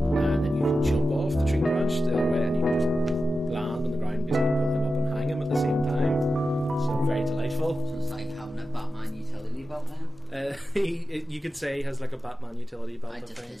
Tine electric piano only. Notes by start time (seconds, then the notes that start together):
Already playing: D3 C4 E4 F#4 D5
0.12 D3 C4 E4 F#4
0.16 D5
0.61 D3 C4 E4 F#4
0.65 A4
1.61 E3 B3 F#4 G#4
1.65 D#5
2.13 E3 B3 F#4 G#4
2.18 D#5
2.62 E3 B3 F#4 G#4
2.67 D#5
4.31 D3 C4 F#4 B4 E5
5.51 D3 C4 F#4 B4
5.55 F#5
6.00 D3 C4 E4 B4
6.04 E5
6.08 F#4
6.36 D6
6.70 B5
6.88 A5
6.94 C#3
6.99 C#4 E4
7.07 B4
7.11 D#5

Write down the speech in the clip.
and then you can jump off the tree branch the other way, and you can just land on the ground, basically pull him up and hang him at the same time. So very delightful. So it's like having a Batman utility belt then. Uh, he, you could say he has like a Batman utility belt I just did